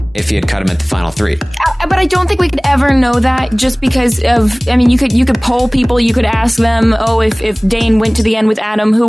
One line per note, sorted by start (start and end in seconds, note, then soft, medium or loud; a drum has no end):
0.18 0.38 D2 loud
0.18 open hi-hat medium
0.43 kick loud
0.67 0.87 D2 medium
0.67 open hi-hat medium
0.92 kick loud
1.17 1.37 D2 medium
1.17 open hi-hat medium
1.41 finger snap loud
1.41 kick loud
1.66 1.86 D1 medium
1.66 open hi-hat medium
1.90 kick loud
2.15 2.35 D2 loud
2.15 open hi-hat medium
2.40 kick loud
2.64 2.84 D2 medium
2.64 open hi-hat medium
2.89 kick loud
3.13 3.33 D2 medium
3.13 open hi-hat medium
3.38 finger snap loud
3.38 kick loud
3.63 3.83 D1 medium
3.63 open hi-hat medium
3.87 kick loud
4.12 4.32 D2 loud
4.12 open hi-hat medium
4.36 kick loud
4.61 4.81 D2 medium
4.61 open hi-hat medium
4.86 kick loud
5.10 5.30 D2 medium
5.10 open hi-hat medium
5.35 finger snap loud
5.35 kick loud
5.59 5.79 D1 medium
5.59 open hi-hat medium
5.84 kick loud
6.08 6.28 D2 medium
6.08 open hi-hat medium
6.33 kick loud
6.58 6.78 D2 medium
6.58 open hi-hat medium
6.82 kick loud
7.07 7.27 D2 medium
7.07 open hi-hat medium
7.31 finger snap loud
7.31 kick loud
7.56 7.76 D1 medium
7.56 open hi-hat medium
7.81 kick loud
7.81 shaker soft
8.05 8.25 D2 medium
8.05 open hi-hat medium
8.20 shaker soft